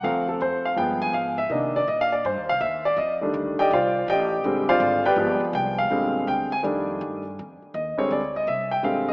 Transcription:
0.03 0.39 D2 medium
0.03 0.73 F3 soft
0.03 0.73 A3 soft
0.03 0.74 C4 medium
0.03 0.27 F5 medium
0.29 0.40 A4 medium
0.41 0.76 F2 medium
0.41 0.65 C5 medium
0.65 0.77 F5 medium
0.76 1.12 G2 medium
0.76 1.34 F3 soft
0.76 1.35 G#3 soft
0.76 1.35 B3 medium
0.76 1.01 G5 medium
1.02 1.14 G#5 loud
1.13 1.49 G#2 medium
1.13 1.37 F5 medium
1.38 1.50 E5 medium
1.50 1.86 C3 medium
1.50 1.78 D#3 soft
1.50 1.78 A#3 soft
1.50 1.79 D4 medium
1.50 1.74 D#5 medium
1.76 1.87 D5 medium
1.88 2.23 A#2 medium
1.88 1.99 D#5 medium
2.01 2.12 F5 medium
2.12 2.24 D5 medium
2.25 2.37 G2 medium
2.25 2.48 C5 medium
2.37 2.49 D#2 medium
2.49 2.60 C2 medium
2.49 2.61 F5 medium
2.60 2.96 D#2 medium
2.60 2.84 E5 medium
2.85 2.97 D5 medium
2.97 3.32 F2 medium
2.97 3.12 D#5 medium
3.21 3.68 D#3 medium
3.21 3.68 G3 soft
3.21 3.68 A3 soft
3.21 3.69 D4 medium
3.34 3.56 D2 medium
3.59 3.71 G4 medium
3.59 3.71 D5 medium
3.59 3.71 D#5 medium
3.59 3.71 G5 medium
3.59 muted upright bass stroke soft
3.71 4.06 C2 medium
3.71 4.06 F4 medium
3.71 4.06 C5 medium
3.71 4.06 D5 medium
3.71 4.06 F5 medium
4.08 4.43 A1 loud
4.08 4.65 G4 medium
4.08 4.65 D5 medium
4.08 4.43 D#5 medium
4.08 4.65 G5 medium
4.44 4.66 A#1 medium
4.44 5.02 D3 medium
4.44 5.02 G3 soft
4.44 5.03 G#3 soft
4.44 5.03 C4 medium
4.69 5.03 F4 medium
4.69 5.03 C5 medium
4.69 5.03 D5 medium
4.69 5.03 F5 medium
4.69 muted upright bass stroke soft
4.80 5.15 G#1 loud
5.06 5.40 G4 medium
5.06 5.40 B4 medium
5.06 5.40 D5 medium
5.06 5.39 G5 medium
5.16 5.39 G1 medium
5.16 5.86 F3 medium
5.16 5.87 G#3 soft
5.16 5.87 B3 medium
5.41 muted upright bass stroke soft
5.53 5.89 C2 loud
5.53 5.78 G5 medium
5.78 6.24 F5 medium
5.90 6.26 A#1 medium
5.90 6.49 D3 soft
5.90 6.49 G3 soft
5.90 6.49 G#3 soft
5.90 6.49 C4 medium
6.27 6.63 D2 medium
6.27 6.51 G5 medium
6.52 6.60 G#5 medium
6.63 7.00 F2 medium
6.63 7.21 D#3 soft
6.63 7.22 G3 soft
6.63 7.22 A3 soft
6.63 7.22 D4 medium
7.01 7.37 G2 medium
7.39 7.61 F2 medium
7.62 muted upright bass stroke soft
7.74 7.97 D#2 medium
7.74 7.98 D#5 medium
7.98 8.19 D3 soft
7.98 8.19 G3 soft
7.98 8.19 G#3 soft
7.98 8.20 C4 medium
7.98 8.11 C#5 medium
7.98 muted upright bass stroke soft
8.11 8.46 D2 medium
8.11 8.35 D5 medium
8.36 8.48 D#5 medium
8.47 8.83 C2 medium
8.47 8.71 E5 medium
8.71 8.84 G5 medium
8.83 9.13 A#1 medium
8.83 9.11 D3 soft
8.83 9.12 G3 soft
8.83 9.12 G#3 soft
8.83 9.12 C4 medium
8.83 9.08 F5 medium
9.09 9.13 D#5 medium

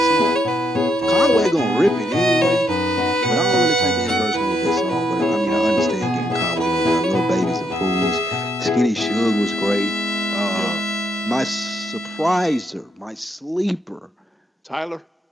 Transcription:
0.00 0.32 E2 medium
0.00 0.31 E4 medium
0.00 0.37 B4 loud
0.19 0.31 B3 medium
0.19 0.31 E4 medium
0.19 0.32 G#4 medium
0.31 0.44 E4 medium
0.35 0.49 C#5 medium
0.44 0.87 B2 medium
0.44 0.73 E4 medium
0.44 0.77 B4 medium
0.73 0.87 B3 medium
0.73 1.00 E4 medium
0.73 0.87 E4 medium
0.73 0.87 G#4 medium
0.73 0.99 C#5 medium
1.00 1.43 E2 medium
1.00 1.40 E4 medium
1.00 1.40 C#5 loud
1.32 1.43 B3 medium
1.32 1.43 E4 medium
1.32 1.44 G#4 medium
1.42 1.48 D#4 medium
1.42 1.50 B4 medium
1.55 2.00 B2 medium
1.55 1.85 B3 medium
1.55 1.88 G#4 medium
1.84 1.98 B3 medium
1.84 2.12 D#4 medium
1.84 1.99 E4 medium
1.84 2.13 B4 medium
1.88 1.99 G#4 medium
2.11 2.55 B2 medium
2.11 2.42 F#4 medium
2.11 2.43 D#5 loud
2.40 2.54 B3 medium
2.40 2.54 D#4 medium
2.40 2.67 E4 medium
2.40 2.54 F#4 medium
2.40 2.68 C#5 loud
2.68 3.10 F#2 medium
2.68 3.25 D#4 medium
2.68 3.24 B4 loud
2.97 3.09 B3 medium
2.97 3.09 D#4 medium
2.97 3.09 F#4 medium
3.23 3.66 B2 medium
3.23 4.06 B4 medium
3.23 4.07 F#5 loud
3.52 3.64 B3 medium
3.52 3.64 D#4 medium
3.52 3.65 F#4 medium
3.80 4.21 F#2 medium
4.07 4.20 B3 medium
4.07 4.21 D#4 medium
4.07 4.21 F#4 medium
4.07 4.35 A4 medium
4.07 4.35 F#5 medium
4.33 4.77 E2 medium
4.33 4.78 E4 medium
4.33 4.78 B4 loud
4.65 4.76 B3 medium
4.65 4.77 E4 medium
4.65 4.77 G#4 medium
4.77 4.90 E4 medium
4.77 4.91 C#5 medium
4.89 5.33 B2 medium
4.89 5.21 E4 medium
4.89 5.23 B4 medium
5.19 5.31 B3 medium
5.19 5.31 E4 medium
5.19 5.45 E4 medium
5.19 5.32 G#4 medium
5.19 5.46 C#5 medium
5.46 5.88 E2 medium
5.46 5.89 E4 medium
5.46 5.90 C#5 medium
5.77 5.88 B3 medium
5.77 5.88 E4 medium
5.77 5.88 G#4 medium
5.87 6.02 D#4 medium
5.87 6.04 B4 medium
6.00 6.43 B2 medium
6.00 6.29 B3 medium
6.00 6.31 G#4 medium
6.30 6.42 B3 medium
6.30 6.42 E4 medium
6.30 6.54 G#4 medium
6.30 6.42 G#4 medium
6.30 6.55 E5 medium
6.55 6.98 E2 medium
6.55 7.00 E4 medium
6.55 7.05 B4 loud
6.85 6.97 B3 medium
6.85 6.97 E4 medium
6.85 6.98 G#4 medium
7.00 7.13 E4 medium
7.00 7.17 C#5 medium
7.13 7.56 B2 medium
7.13 7.42 E4 medium
7.13 7.44 B4 medium
7.41 7.54 B3 medium
7.41 7.72 D#4 medium
7.41 7.54 E4 medium
7.41 7.54 G#4 medium
7.41 7.73 B4 medium
7.70 8.16 E2 medium
7.70 8.67 G#4 medium
7.70 8.68 E5 loud
8.01 8.15 B3 medium
8.01 8.15 E4 medium
8.01 8.15 G#4 medium
8.31 8.82 B2 medium
8.65 8.80 B3 medium
8.65 8.80 E4 medium
8.65 8.80 G#4 medium
8.96 12.54 G#3 medium
8.96 13.23 B3 medium
8.96 13.24 E4 medium
8.96 12.55 E5 loud
9.01 13.26 G#4 medium

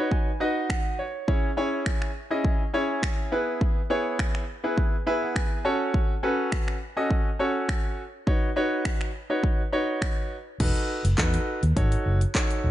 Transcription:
0.00 0.29 D#4 medium
0.00 0.29 F#4 medium
0.00 0.29 B4 medium
0.00 0.29 C#5 medium
0.11 0.39 G#5 medium
0.11 kick loud
0.40 1.02 D#4 medium
0.40 1.03 F#4 medium
0.40 1.03 B4 medium
0.40 1.03 D#5 medium
0.40 0.68 F#5 medium
0.70 finger snap loud
0.70 kick loud
0.99 1.26 C#5 medium
1.28 1.49 C#4 medium
1.28 1.49 E4 medium
1.28 1.49 G#4 medium
1.28 1.49 C#5 medium
1.28 kick loud
1.57 2.09 C#4 medium
1.57 2.09 E4 medium
1.57 2.09 G#4 medium
1.57 2.09 C#5 loud
1.86 finger snap loud
1.86 kick loud
2.02 finger snap medium
2.31 2.62 C#4 medium
2.31 2.62 E4 medium
2.31 2.62 G#4 medium
2.31 2.62 D#5 medium
2.45 kick loud
2.74 3.32 C#4 medium
2.74 3.31 E4 medium
2.74 3.31 G#4 medium
2.74 3.32 C#5 medium
3.03 finger snap loud
3.03 kick loud
3.32 3.79 B3 medium
3.32 3.79 E4 medium
3.32 3.79 G#4 medium
3.32 3.79 B4 medium
3.61 kick loud
3.90 4.42 B3 medium
3.90 4.42 E4 medium
3.90 4.42 G#4 medium
3.90 4.42 C#5 medium
4.19 finger snap loud
4.19 kick loud
4.35 finger snap medium
4.64 4.95 B3 medium
4.64 4.95 E4 medium
4.64 4.95 G#4 medium
4.64 4.95 B4 medium
4.78 kick loud
5.06 5.65 B3 medium
5.06 5.65 E4 medium
5.06 5.65 G#4 medium
5.06 5.65 B4 loud
5.06 5.21 E5 medium
5.22 5.35 F#5 medium
5.36 5.63 G#5 medium
5.36 finger snap loud
5.36 kick medium
5.65 6.12 C#4 medium
5.65 6.12 F#4 medium
5.65 6.12 A4 medium
5.65 6.12 C#5 loud
5.65 5.92 A5 medium
5.94 kick loud
6.23 6.75 C#4 medium
6.23 6.75 F#4 medium
6.23 6.75 A4 medium
6.23 6.75 B4 loud
6.52 finger snap loud
6.52 kick loud
6.68 finger snap medium
6.97 7.28 C#4 medium
6.97 7.28 F#4 medium
6.97 7.28 A4 medium
6.97 7.28 D#5 medium
7.11 kick loud
7.39 8.02 C#4 medium
7.39 8.02 F#4 medium
7.39 8.02 A4 medium
7.39 8.02 C#5 medium
7.69 finger snap loud
7.69 kick loud
8.27 8.48 D#4 medium
8.27 8.48 F#4 medium
8.27 8.48 B4 medium
8.27 8.48 C#5 medium
8.27 kick loud
8.56 9.08 D#4 medium
8.56 9.08 F#4 medium
8.56 9.08 B4 medium
8.56 9.08 C#5 loud
8.85 finger snap loud
8.85 kick loud
9.01 finger snap medium
9.30 9.61 D#4 medium
9.30 9.61 F#4 medium
9.30 9.61 B4 medium
9.30 9.61 C#5 medium
9.44 kick loud
9.72 10.35 D#4 medium
9.72 10.35 F#4 medium
9.72 10.35 B4 medium
9.72 10.35 C#5 loud
10.02 finger snap loud
10.02 kick loud
10.60 10.70 E1 loud
10.60 11.02 D#4 medium
10.60 11.02 F#4 medium
10.60 11.02 A4 medium
10.60 11.02 B4 medium
10.60 kick loud
10.60 closed hi-hat medium
10.60 crash medium
10.75 closed hi-hat medium
11.05 11.13 F#1 medium
11.05 closed hi-hat medium
11.18 11.36 E2 loud
11.18 11.60 D#4 medium
11.18 11.60 F#4 medium
11.18 11.60 A4 medium
11.18 11.60 B4 medium
11.18 kick loud
11.18 clap loud
11.18 closed hi-hat medium
11.34 closed hi-hat medium
11.63 11.71 D#2 medium
11.63 closed hi-hat medium
11.76 11.94 G#1 loud
11.76 12.18 D#4 medium
11.76 12.18 F#4 medium
11.76 12.19 A4 medium
11.76 12.19 C#5 medium
11.76 kick loud
11.76 closed hi-hat medium
11.92 closed hi-hat medium
12.06 12.24 F#1 medium
12.21 closed hi-hat medium
12.35 12.71 D#4 medium
12.35 12.71 F#4 medium
12.35 12.71 A4 medium
12.35 12.71 C#5 medium
12.35 kick loud
12.35 clap loud
12.35 closed hi-hat medium
12.51 closed hi-hat medium
12.64 12.71 D#1 loud

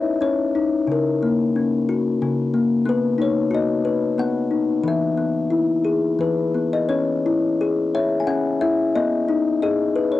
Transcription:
0.00 0.20 C#4 medium
0.00 0.54 D#4 medium
0.00 0.89 E4 medium
0.00 0.21 C#5 medium
0.00 0.23 E5 medium
0.21 0.89 C#4 medium
0.21 0.85 C#5 medium
0.55 0.89 D#4 medium
0.87 2.21 C#3 medium
0.92 2.19 A#4 medium
1.23 2.53 A#3 medium
1.56 2.87 C#4 medium
1.89 2.87 F#4 medium
2.22 2.87 C#3 medium
2.54 2.87 A#3 medium
2.86 4.17 B3 medium
2.86 3.22 B4 medium
3.18 4.50 D#4 medium
3.18 3.54 C#5 medium
3.51 4.84 F#4 medium
3.51 4.21 D#5 medium
3.85 4.84 B4 medium
4.18 4.84 B3 medium
4.18 4.87 F#5 medium
4.51 4.84 D#4 medium
4.83 6.18 E3 medium
4.88 6.18 E5 medium
5.17 6.53 B3 medium
5.50 6.90 E4 medium
5.85 6.90 G#4 medium
6.19 6.90 E3 medium
6.19 6.75 B4 medium
6.55 6.90 B3 medium
6.73 6.81 D#5 medium
6.89 8.27 C#4 medium
6.89 7.55 C#5 medium
7.26 8.61 E4 medium
7.61 8.96 G#4 medium
7.95 8.95 C#5 medium
7.95 8.19 E5 medium
8.20 8.27 G#5 medium
8.27 8.95 C#4 medium
8.27 8.62 F#5 medium
8.61 8.96 E4 medium
8.61 8.93 E5 medium
8.96 10.20 B3 medium
8.96 9.61 D#5 loud
9.29 10.20 D#4 medium
9.62 10.20 G#4 medium
9.62 10.13 D#5 medium
9.96 10.20 B4 medium
10.12 10.20 C#5 medium

